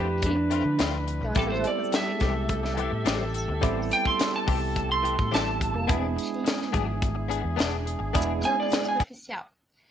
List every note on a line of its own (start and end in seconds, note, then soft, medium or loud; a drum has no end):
0.00 0.61 F2 medium
0.00 1.31 F3 medium
0.00 1.32 A3 medium
0.00 1.32 C4 medium
0.00 1.33 D4 medium
0.00 1.32 E4 medium
0.00 0.23 G4 medium
0.00 1.34 B4 medium
0.08 muted clean electric guitar stroke soft
0.22 kick medium
0.22 closed hi-hat medium
0.26 0.79 D4 loud
0.36 muted clean electric guitar stroke soft
0.50 0.65 A3 medium
0.50 0.64 C4 medium
0.50 0.63 F4 medium
0.50 closed hi-hat medium
0.64 0.78 D3 medium
0.64 muted clean electric guitar stroke soft
0.78 1.20 D2 medium
0.78 0.96 A3 medium
0.78 0.96 C4 medium
0.78 0.96 F4 medium
0.78 snare medium
0.78 closed hi-hat medium
1.07 muted clean electric guitar stroke soft
1.07 closed hi-hat medium
1.21 1.35 B1 medium
1.21 muted clean electric guitar stroke soft
1.34 1.63 A1 medium
1.34 1.53 E3 medium
1.34 3.58 G3 medium
1.34 1.53 A3 medium
1.34 3.58 B3 medium
1.34 3.58 C4 medium
1.34 1.53 C4 medium
1.34 3.59 E4 medium
1.34 5.85 G4 medium
1.34 1.53 G4 medium
1.34 5.85 A4 medium
1.34 kick loud
1.34 closed hi-hat medium
1.39 1.51 A4 loud
1.52 1.65 C5 medium
1.64 1.93 D5 loud
1.64 muted clean electric guitar stroke soft
1.64 closed hi-hat medium
1.92 3.60 E5 medium
1.92 muted clean electric guitar stroke soft
1.92 snare loud
1.92 closed hi-hat medium
2.07 muted clean electric guitar stroke soft
2.20 2.88 C2 medium
2.20 2.35 E3 medium
2.20 2.35 A3 medium
2.20 2.34 C4 medium
2.20 2.34 G4 medium
2.20 kick medium
2.20 snare soft
2.20 closed hi-hat medium
2.35 muted clean electric guitar stroke soft
2.49 kick medium
2.49 closed hi-hat medium
2.63 muted clean electric guitar stroke soft
2.63 snare soft
2.77 2.92 E3 medium
2.77 2.91 A3 medium
2.77 2.91 C4 medium
2.77 2.91 G4 medium
2.77 closed hi-hat medium
2.92 3.05 A2 medium
2.92 muted clean electric guitar stroke soft
3.05 3.46 A1 medium
3.05 3.22 E3 loud
3.05 3.23 A3 medium
3.05 3.23 C4 medium
3.05 3.23 G4 loud
3.05 snare loud
3.05 closed hi-hat medium
3.34 muted clean electric guitar stroke soft
3.34 closed hi-hat medium
3.48 3.62 D2 medium
3.48 muted clean electric guitar stroke soft
3.61 3.89 A1 medium
3.61 3.79 E3 medium
3.61 5.28 G3 medium
3.61 3.79 A3 medium
3.61 5.29 B3 medium
3.61 3.79 C4 loud
3.61 5.29 C4 medium
3.61 5.29 E4 medium
3.61 3.80 G4 medium
3.61 kick loud
3.61 closed hi-hat medium
3.90 4.06 G5 medium
3.90 muted clean electric guitar stroke soft
3.90 closed hi-hat medium
4.05 4.33 C6 medium
4.05 kick medium
4.18 muted clean electric guitar stroke soft
4.18 snare loud
4.18 closed hi-hat loud
4.33 4.89 A5 medium
4.33 muted clean electric guitar stroke soft
4.47 5.15 C2 medium
4.47 4.61 E3 medium
4.47 4.60 A3 medium
4.47 4.60 C4 medium
4.47 4.59 G4 medium
4.47 kick medium
4.47 open hi-hat medium
4.61 muted clean electric guitar stroke soft
4.76 kick medium
4.76 closed hi-hat medium
4.89 5.32 C6 medium
4.89 muted clean electric guitar stroke soft
5.03 5.18 E3 medium
5.03 5.16 A3 medium
5.03 5.16 C4 medium
5.03 5.16 G4 medium
5.03 closed hi-hat medium
5.17 5.32 A2 medium
5.17 muted clean electric guitar stroke soft
5.17 kick medium
5.31 5.73 A1 medium
5.31 5.49 E3 medium
5.31 5.89 G3 soft
5.31 5.49 A3 medium
5.31 5.88 B3 soft
5.31 5.49 C4 medium
5.31 5.89 C4 soft
5.31 5.89 E4 medium
5.31 5.49 G4 medium
5.31 5.88 A5 loud
5.31 snare loud
5.31 closed hi-hat medium
5.60 muted clean electric guitar stroke soft
5.60 kick medium
5.60 closed hi-hat medium
5.74 5.88 F1 medium
5.74 muted clean electric guitar stroke soft
5.87 6.16 E1 medium
5.87 8.11 G#3 medium
5.87 6.05 B3 medium
5.87 8.11 B3 medium
5.87 6.05 D4 medium
5.87 8.11 D4 medium
5.87 9.04 D4 medium
5.87 9.04 E4 medium
5.87 8.12 E4 medium
5.87 6.06 G#4 medium
5.87 9.04 G#4 medium
5.87 kick loud
5.87 closed hi-hat medium
6.16 muted clean electric guitar stroke soft
6.16 closed hi-hat medium
6.44 muted clean electric guitar stroke soft
6.44 closed hi-hat medium
6.48 snare loud
6.59 muted clean electric guitar stroke soft
6.59 snare soft
6.72 7.41 G#1 medium
6.72 6.87 B3 medium
6.72 6.87 D4 medium
6.72 6.86 G#4 medium
6.72 kick medium
6.72 closed hi-hat medium
6.87 muted clean electric guitar stroke soft
7.02 kick medium
7.02 closed hi-hat medium
7.15 muted clean electric guitar stroke soft
7.28 7.44 B3 medium
7.28 7.42 D4 medium
7.28 7.41 G#4 medium
7.28 closed hi-hat medium
7.42 7.58 E2 medium
7.42 muted clean electric guitar stroke soft
7.56 7.99 E1 medium
7.56 7.74 B3 medium
7.56 7.75 D4 loud
7.56 7.75 G#4 loud
7.56 closed hi-hat medium
7.60 snare medium
7.85 muted clean electric guitar stroke soft
7.85 closed hi-hat medium
7.99 8.14 G#1 medium
7.99 muted clean electric guitar stroke medium
8.13 8.42 E1 loud
8.13 9.04 G#3 medium
8.13 8.31 B3 medium
8.13 9.04 B3 medium
8.13 8.32 D4 medium
8.13 9.04 D4 medium
8.13 9.04 E4 medium
8.13 8.32 G#4 medium
8.13 kick loud
8.13 closed hi-hat medium
8.42 8.58 G#5 medium
8.42 muted clean electric guitar stroke soft
8.42 closed hi-hat medium
8.60 8.86 D5 medium
8.71 muted clean electric guitar stroke soft
8.71 snare loud
8.71 closed hi-hat medium
8.85 9.04 G#5 medium
8.85 muted clean electric guitar stroke soft
9.00 9.04 G#1 medium
9.00 9.04 B3 medium
9.00 9.04 D4 medium
9.00 9.04 G#4 medium
9.00 kick medium
9.00 closed hi-hat medium